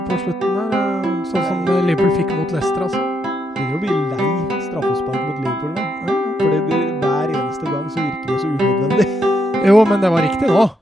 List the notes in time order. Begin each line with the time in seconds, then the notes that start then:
Already playing: G3 C4 E4 G4
0.10 B3
0.41 G4
0.72 C4
1.03 E4
1.35 C4
1.67 G4
1.98 G3
2.30 B3
2.61 G4
2.93 C4
3.24 E4
3.56 C4
3.87 G4
4.19 G3
4.50 B3
4.82 G4
5.13 C4
5.45 E4
5.76 C4
6.08 G4
6.40 G3
6.71 B3
7.02 G4
7.34 C4
7.66 E4
7.97 C4
8.28 G4
8.59 G3
8.90 B3
9.22 G4
9.54 C4
9.85 E4
10.17 C4
10.48 G4